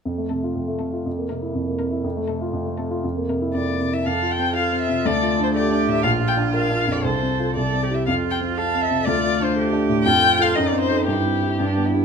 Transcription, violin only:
0.29 0.49 A4 soft
0.79 0.98 A4 soft
1.29 1.48 A#4 soft
1.79 1.97 A#4 soft
2.28 2.47 A4 soft
2.78 2.96 A4 soft
3.30 3.48 A#4 soft
3.54 3.95 D5 soft
3.94 4.08 E5 soft
4.06 4.33 F5 medium
4.31 4.55 G5 medium
4.55 4.80 F5 soft
4.81 5.07 E5 medium
5.05 5.42 D5 medium
5.44 5.48 C5 medium
5.54 5.90 D5 soft
5.91 6.02 E5 medium
6.03 6.11 F5 medium
6.28 6.36 G5 medium
6.54 6.93 F5 medium
6.92 7.06 D5 soft
7.04 7.55 C5 soft
7.56 7.96 D5 soft
7.94 8.05 E5 soft
8.06 8.14 F5 medium
8.31 8.39 G5 medium
8.56 8.83 F5 soft
8.82 9.07 E5 medium
9.05 9.45 D5 medium
9.43 9.56 C5 medium
10.04 10.43 G5 medium
10.42 10.57 F5 medium
10.55 10.70 D#5 medium
10.68 10.80 D5 medium
10.81 11.06 C5 medium
11.07 11.83 G4 soft

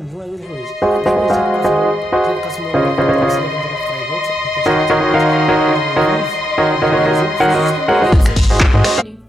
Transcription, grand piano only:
0.82 0.95 G#3 medium
0.82 0.95 F#4 medium
0.82 0.95 G#4 medium
0.82 0.95 C5 medium
0.82 0.95 D#5 medium
1.06 1.14 G#3 medium
1.06 1.14 F#4 medium
1.06 1.14 G#4 medium
1.06 1.14 C5 medium
1.06 1.14 D#5 loud
1.16 1.28 G#3 medium
1.16 1.28 F#4 medium
1.16 1.28 G#4 medium
1.16 1.28 C5 medium
1.16 1.28 D#5 medium
1.30 1.62 G#3 medium
1.30 1.62 F#4 medium
1.30 1.62 G#4 medium
1.30 1.62 C5 medium
1.30 1.62 F5 medium
1.64 1.87 G#3 medium
1.64 1.87 F#4 medium
1.64 1.87 G#4 medium
1.64 1.87 C5 medium
1.64 1.87 D#5 loud
2.12 2.28 F#4 medium
2.12 2.28 G#4 medium
2.12 2.28 C5 medium
2.12 2.28 D#5 medium
2.74 2.87 C#3 medium
2.74 2.87 F4 medium
2.74 2.87 C5 medium
2.74 2.87 C#5 medium
2.74 2.87 D#5 medium
2.98 3.07 C#3 medium
2.98 3.07 F4 medium
2.98 3.07 C5 medium
2.98 3.07 C#5 medium
2.98 3.07 D#5 medium
3.08 3.20 C#3 medium
3.08 3.20 F4 medium
3.08 3.20 C5 medium
3.08 3.20 C#5 medium
3.08 3.20 D#5 medium
3.22 3.35 C#3 medium
3.22 3.35 F4 medium
3.22 3.35 C5 medium
3.22 3.35 C#5 medium
3.22 3.35 D#5 medium
4.66 4.79 D#3 medium
4.66 4.79 F#4 medium
4.66 4.79 A#4 medium
4.66 4.79 C#5 medium
4.66 4.79 D#5 medium
4.90 4.98 D#3 medium
4.90 4.98 F#4 medium
4.90 4.98 A#4 medium
4.90 4.98 C#5 medium
4.90 4.98 D#5 loud
5.00 5.12 D#3 medium
5.00 5.12 F#4 medium
5.00 5.12 A#4 medium
5.00 5.12 C#5 medium
5.00 5.12 D#5 medium
5.14 5.46 D#3 medium
5.14 5.46 F#4 medium
5.14 5.46 A#4 medium
5.14 5.46 C#5 medium
5.14 5.46 F5 medium
5.48 5.71 D#3 medium
5.48 5.71 F#4 medium
5.48 5.71 A#4 medium
5.48 5.71 C#5 medium
5.48 5.71 D#5 medium
5.96 6.12 D#3 medium
5.96 6.12 F#4 medium
5.96 6.12 A#4 medium
5.96 6.12 C#5 medium
5.96 6.12 D#5 medium
6.58 6.71 D#3 medium
6.58 6.71 F#4 medium
6.58 6.71 A#4 medium
6.58 6.71 C#5 medium
6.58 6.71 D#5 medium
6.82 6.91 D#3 medium
6.82 6.91 F#4 medium
6.82 6.91 A#4 medium
6.82 6.91 C#5 medium
6.82 6.91 D#5 medium
6.92 7.04 D#3 medium
6.92 7.04 F#4 medium
6.92 7.04 A#4 medium
6.92 7.04 C#5 medium
6.92 7.04 D#5 medium
7.06 7.19 D#3 medium
7.06 7.19 F#4 medium
7.06 7.19 A#4 medium
7.06 7.19 C#5 medium
7.06 7.19 D#5 medium
7.40 7.52 D#3 medium
7.40 7.52 F#4 medium
7.40 7.52 A#4 medium
7.40 7.52 C#5 medium
7.40 7.52 F#5 loud
7.54 7.67 D#3 medium
7.54 7.67 F#4 medium
7.54 7.67 A#4 medium
7.54 7.67 C#5 medium
7.54 7.67 D#5 medium
7.88 8.00 G#3 medium
7.88 8.00 F#4 medium
7.88 8.00 A#4 medium
7.88 8.00 C#5 medium
7.88 8.00 F#5 medium
8.02 8.25 G#3 medium
8.02 8.25 F#4 medium
8.02 8.25 G#4 medium
8.02 8.25 C5 medium
8.02 8.25 D#5 medium
8.50 8.63 G#3 medium
8.50 8.63 F#4 medium
8.50 8.63 G#4 medium
8.50 8.63 C5 medium
8.50 8.63 D#5 medium
8.74 8.82 G#3 medium
8.74 8.82 F#4 medium
8.74 8.82 G#4 medium
8.74 8.82 C5 medium
8.74 8.82 D#5 loud
8.84 8.96 G#3 medium
8.84 8.96 F#4 medium
8.84 8.96 G#4 medium
8.84 8.96 C5 medium
8.84 8.96 D#5 medium
8.98 9.03 G#3 medium
8.98 9.03 F#4 medium
8.98 9.03 G#4 medium
8.98 9.03 C5 medium
8.98 9.03 F5 medium

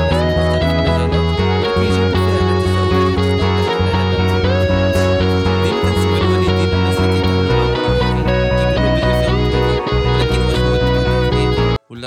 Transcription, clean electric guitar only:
0.00 0.10 E4 medium
0.00 0.11 A#4 medium
0.11 0.59 D#4 medium
0.11 0.59 F#4 loud
0.62 0.88 C#4 medium
0.62 0.87 E4 medium
0.87 1.36 E4 medium
0.87 1.35 G#4 loud
1.38 1.74 F#4 medium
1.38 1.74 A#4 loud
1.76 1.89 D#4 medium
1.76 1.87 F#4 medium
1.88 2.15 C#4 medium
1.88 2.14 F#4 medium
2.14 2.63 E4 medium
2.14 2.62 G#4 medium
2.65 2.91 D#4 medium
2.65 2.90 F#4 medium
2.91 3.39 C#4 medium
2.91 3.39 G#4 medium
3.42 3.78 F#4 medium
3.42 3.78 A#4 loud
3.80 3.93 G#4 medium
3.80 3.92 B4 medium
3.92 4.17 F#4 medium
3.92 4.18 A#4 medium
4.18 4.67 D#4 medium
4.18 4.66 F#4 loud
4.69 4.94 C#4 medium
4.69 4.95 E4 medium
4.95 5.43 C#4 medium
4.95 5.43 F#4 medium
5.46 5.82 F#4 medium
5.46 5.82 A#4 loud
5.83 5.96 G#4 medium
5.83 5.95 B4 medium
5.96 6.20 F#4 medium
5.96 6.22 A#4 medium
6.21 6.70 D#4 medium
6.21 6.69 F#4 medium
6.72 6.98 C#4 medium
6.72 6.98 E4 medium
6.98 7.47 C#4 medium
6.98 7.46 F#4 medium
7.49 7.86 F#4 medium
7.49 7.85 A#4 loud
7.87 8.00 G#4 medium
7.87 8.00 B4 medium
8.00 8.24 F#4 medium
8.00 8.26 A#4 medium
8.25 8.74 D#4 medium
8.25 8.73 F#4 medium
8.77 9.03 C#4 medium
8.77 9.02 E4 medium
9.02 9.51 D#4 medium
9.02 9.50 F#4 medium
9.54 9.90 F#4 medium
9.54 9.89 A#4 loud
9.91 10.04 G#4 medium
9.91 10.03 B4 medium
10.04 10.28 F#4 medium
10.04 10.29 A#4 medium
10.29 10.78 D#4 medium
10.29 10.77 F#4 medium
10.80 11.06 C#4 medium
10.80 11.06 E4 medium
11.05 11.54 D#4 medium
11.05 11.53 F#4 medium
11.57 11.76 E4 medium
11.57 11.76 A#4 loud

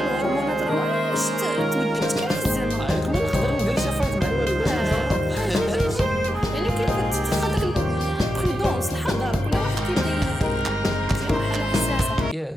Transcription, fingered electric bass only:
2.45 2.83 G#1 medium
2.88 3.26 D#2 medium
3.33 3.55 C2 medium
3.58 3.75 A#1 medium
3.77 4.15 C2 medium
4.22 4.59 C#2 medium
4.65 4.87 D#2 medium
4.91 5.07 C#2 medium
5.10 5.32 D#2 medium
5.36 5.54 G#1 medium
5.54 5.92 E1 medium
5.99 6.37 F1 medium
6.43 6.81 G#1 medium
6.87 7.13 A#1 medium
7.13 7.29 C2 medium
7.32 7.69 D2 medium
7.76 8.13 D#2 medium
8.20 8.57 A#1 medium
8.64 8.86 F2 medium
8.90 9.06 D#2 medium
9.09 9.46 G1 medium
9.53 9.90 G#1 loud
9.97 10.35 D#2 loud
10.41 10.62 C2 loud
10.66 10.82 G1 loud
10.86 11.07 F#1 loud
11.11 11.27 G1 medium
11.30 11.74 G#1 loud
11.74 12.12 A#1 medium
12.18 12.31 C2 loud

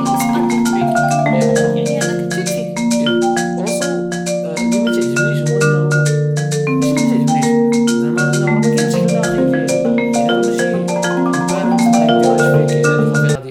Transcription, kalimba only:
0.00 0.21 A#3 medium
0.00 0.12 D6 medium
0.07 0.20 C6 medium
0.14 0.27 A#5 medium
0.21 0.35 C6 medium
0.29 0.42 A#5 medium
0.36 0.66 F4 medium
0.36 0.50 A5 medium
0.43 0.56 A#5 medium
0.51 0.64 A5 medium
0.58 0.72 A#5 medium
0.65 0.79 A5 medium
0.73 0.87 G5 medium
0.81 1.11 D3 medium
0.81 0.94 F5 medium
0.88 1.02 E5 medium
0.95 1.09 F5 medium
1.03 1.17 G5 medium
1.11 1.25 F5 medium
1.19 1.32 E5 medium
1.26 1.56 D4 medium
1.26 1.40 D5 medium
1.33 1.47 C5 medium
1.41 1.55 A#4 medium
1.49 1.63 C5 medium
1.57 1.70 D5 medium
1.64 1.78 A#4 medium
8.93 9.23 F3 medium
8.93 9.37 C5 medium
9.38 9.68 C4 medium
9.38 9.68 C5 medium
9.69 9.99 C5 medium
9.85 10.14 A#3 medium
9.85 10.28 A#4 medium
10.15 10.59 F5 medium
10.29 10.59 A#4 medium
10.29 10.74 D5 medium
10.59 10.89 C5 medium
10.74 11.03 F3 medium
10.88 11.02 A5 medium
10.96 11.10 A#5 medium
11.03 11.17 A5 medium
11.11 11.25 C6 medium
11.17 11.48 C4 medium
11.17 11.32 A#5 medium
11.26 11.40 D6 medium
11.33 11.47 C6 medium
11.41 11.55 A#5 medium
11.49 11.62 A5 medium
11.56 11.70 C6 medium
11.63 11.93 A#3 medium
11.63 11.77 A#5 medium
11.71 11.85 G5 medium
11.78 11.92 A5 medium
11.86 12.00 F5 medium
11.94 12.07 G5 medium
12.01 12.15 E5 medium
12.09 12.15 A#4 medium
12.09 12.22 F5 medium
12.16 12.30 A#4 medium
12.23 12.37 C5 medium
12.30 12.44 A4 medium
12.39 12.52 A#4 medium
12.46 12.60 C5 medium
12.54 12.83 D3 medium
12.54 12.97 A4 medium
12.84 13.28 D4 medium
12.98 13.28 A3 medium
12.98 13.28 A4 medium
13.29 13.35 A4 medium

